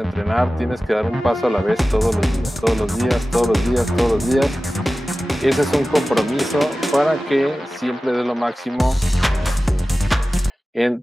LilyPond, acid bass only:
\new Staff \with { instrumentName = "Acid bass" } { \clef bass \time 4/4 \key c \phrygian \tempo 4 = 137 f,16 f,16 f,16 f,16 ees,8 f16 f,,16 r16 f,16 c16 f,16 r8 f,16 f16 | f,16 f,16 f,16 f,16 ees,8 f16 f,,16 r16 f,16 f,16 g,16 r8 f16 f,,16 | f,16 f,16 f,16 f,16 ees,8 f16 f,,16 r16 f,16 f,16 g,16 r8 f16 f,,16 | f,16 f,16 f,16 f,16 ees,8 f16 f,,16 f,16 f,16 f,16 f,16 ees,8 f16 f,,16 |
f,16 f,16 f,16 f,16 f,16 f,16 f,16 f,16 f,16 f,16 f,16 f,16 f,16 f,16 f,16 f,16 | f,16 f,16 f,16 f,16 ees,8 f16 f,,16 r16 f,16 f,16 g,16 r8 f16 f,,16 | }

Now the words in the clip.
a entrenar, tienes que dar un paso a la vez todos los días, todos los días, todos los días, todos los días. Ese es un compromiso para que siempre dé lo máximo este, en